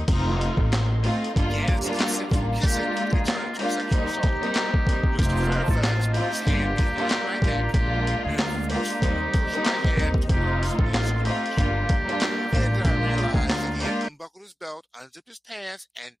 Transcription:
0.07 F1 A3 C4 D#4 F4 A4 D#5 F5 C6, kick, closed hi-hat, crash
0.41 closed hi-hat
0.57 A1, kick
0.72 finger snap, snare, clap, closed hi-hat
1.02 A3 C4 D#4 F4, open hi-hat
1.24 closed hi-hat
1.34 G1 G3 A#3 D4 F4 G4 D5 A#5, kick, closed hi-hat
1.68 kick, closed hi-hat
1.85 G3 A#3 D4 F4, closed hi-hat
1.99 finger snap, snare, clap, closed hi-hat
2.30 A1 G3 A#3 D4 F4, kick, closed hi-hat
2.63 G#3 A#3 D4 F4 G4, kick, closed hi-hat
2.97 closed hi-hat
3.13 G#4, kick
3.27 F4, finger snap, snare, clap, closed hi-hat
3.58 G#3 A#3 D4 F4 G4, open hi-hat
3.80 closed hi-hat
3.91 G3 A#3 C4 D#4 G4 C5 D#5, kick, closed hi-hat
4.23 kick, closed hi-hat
4.40 G3 A#3 C4 D#4, closed hi-hat
4.54 finger snap, snare, clap, closed hi-hat
4.74 kick
4.86 G3 A#3 C4 D#4, kick, closed hi-hat
5.04 kick
5.17 F1 A3 C4 D#4 F4 G4 D#5 A5, kick, closed hi-hat
5.52 closed hi-hat
5.68 A1 A4, kick
5.83 F4, finger snap, snare, clap, closed hi-hat
6.13 A3 C4 D#4 F4 G4, open hi-hat
6.35 closed hi-hat
6.45 G1 G3 A#3 D4 F4 G4 D5 F5 A#5, kick, closed hi-hat
6.78 kick, closed hi-hat
6.95 G3 A#3 D4 F4, closed hi-hat
7.09 finger snap, snare, clap, closed hi-hat
7.41 A1 G3 A#3 D4 F4, kick, closed hi-hat
7.73 A#1 G#3 A#3 D4 F4 G4, kick, closed hi-hat
8.07 closed hi-hat
8.25 D2 G#4
8.37 F4, finger snap, snare, clap, closed hi-hat
8.69 G#3 A#3 D4 F4 G4, open hi-hat
8.90 closed hi-hat
9.01 D#2 G3 A#3 C4 D#4 G4 C5 D#5, kick, closed hi-hat
9.34 kick, closed hi-hat
9.51 G3 A#3 C4 D#4, closed hi-hat
9.65 finger snap, snare, clap, closed hi-hat
9.85 kick
9.97 D#2 G3 A#3 C4 D#4, kick, closed hi-hat
10.14 kick
10.28 F1 A3 C4 D#4 F4 G4 A4 D#5 F5 C6, kick, closed hi-hat
10.63 closed hi-hat
10.78 A1 A4, kick
10.93 F4, finger snap, snare, clap, closed hi-hat
11.24 A3 C4 D#4 F4 G4, open hi-hat
11.46 closed hi-hat
11.56 G1 G3 A#3 D4 F4 G4 D5 A#5, kick, closed hi-hat
11.89 kick, closed hi-hat
12.06 G3 A#3 D4 F4, closed hi-hat
12.20 finger snap, snare, clap, closed hi-hat
12.52 A1 G3 A#3 D4 F4, kick, closed hi-hat
12.84 A#1 G#3 A#3 D4 F4 G4, kick, closed hi-hat
13.18 closed hi-hat
13.34 D2 G#4, kick
13.48 F4, snare, clap, closed hi-hat
13.79 G#3 A#3 D4 F4 G4, open hi-hat
14.01 closed hi-hat

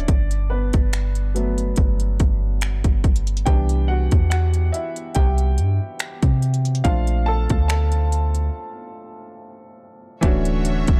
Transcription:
Already playing: C#4 D4 C#5 D5
0.08 G1, kick, closed hi-hat
0.31 closed hi-hat
0.50 B3 B4
0.73 G1, kick, closed hi-hat
0.93 finger snap, closed hi-hat
1.15 closed hi-hat
1.35 F#3 A3 B3, closed hi-hat
1.58 closed hi-hat
1.76 G1, kick, closed hi-hat
2.00 closed hi-hat
2.20 G1, kick, closed hi-hat
2.61 finger snap, closed hi-hat
2.84 G1, kick, closed hi-hat
3.04 kick, closed hi-hat
3.16 closed hi-hat
3.27 closed hi-hat
3.37 closed hi-hat
3.46 C2 E3 B3 D4 G4 G5, kick, closed hi-hat
3.69 closed hi-hat
3.88 F#4 F#5
4.11 E2, kick, closed hi-hat
4.30 F#4 F#5, finger snap, closed hi-hat
4.54 closed hi-hat
4.72 E4 E5, closed hi-hat
4.96 closed hi-hat
5.15 C2 G4 G5, kick, closed hi-hat
5.38 closed hi-hat
5.58 G2, closed hi-hat
5.99 finger snap, closed hi-hat
6.22 C3, kick, closed hi-hat
6.42 closed hi-hat
6.54 closed hi-hat
6.65 closed hi-hat
6.75 closed hi-hat
6.84 A#1 A3 C4 D4 F4 F5, kick, closed hi-hat
7.07 closed hi-hat
7.26 A4 A5
7.50 D2, kick, closed hi-hat
7.68 A4 A5, finger snap, closed hi-hat
7.92 closed hi-hat
8.12 closed hi-hat
8.35 closed hi-hat
10.21 D1 D3 E3 A3 C#4 D4 F#4 C#5 E5, kick, closed hi-hat
10.45 closed hi-hat
10.65 closed hi-hat
10.87 D1, kick, closed hi-hat

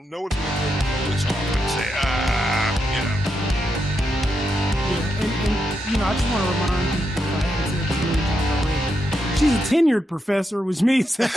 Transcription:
0.31 G1 G2 D3 G3, kick, crash
0.56 crash
0.80 C2 C3 G3 C4, kick, crash
1.05 G1 G2 D3, crash
1.29 A#1 A#2 F3 A#3, snare, crash
1.53 G1 G2 D3 G3, kick, crash
1.78 crash
2.02 F1 F2 C3 F3, kick, crash
2.27 G1 G2 D3 G3, kick, crash
2.53 crash
2.76 C2 C3 G3 C4, kick, crash
3.01 G1 G2 D3, crash
3.24 G1 G2 D3 G3, snare, crash
3.49 A#1 A#2 F3 A#3, kick, crash
3.74 G1 G2 D3, crash
3.98 C2 C3 G3 C4, kick, crash
4.23 G1 G2 D3 G3, kick, crash
4.48 crash
4.72 C2 C3 G3 C4, kick, crash
4.97 G1 G2 D3, crash
5.21 A#1 A#2 F3 A#3, snare, crash
5.46 G1 G2 D3 G3, kick, crash
5.71 crash
5.95 F1 F2 C3 F3, kick, snare, crash
6.19 G1 G2 D3 G3, kick, crash
6.44 crash
6.68 C2 C3 G3 C4, kick, crash
6.92 G1 G2 D3, crash
7.16 G1 G2 D3 G3, snare, crash
7.41 A#1 A#2 F3 A#3, kick, crash
7.65 G1 G2 D3, crash
7.89 C2 C3 G3 C4, snare
8.02 floor tom
8.14 G1 G2 D3 G3, kick, crash
8.39 crash
8.63 C2 C3 G3 C4, kick, crash
8.87 G1 G2 D3, crash
9.12 A#1 A#2 F3 A#3, snare, crash
9.36 G1 G2 D3 G3, kick, crash
9.61 crash

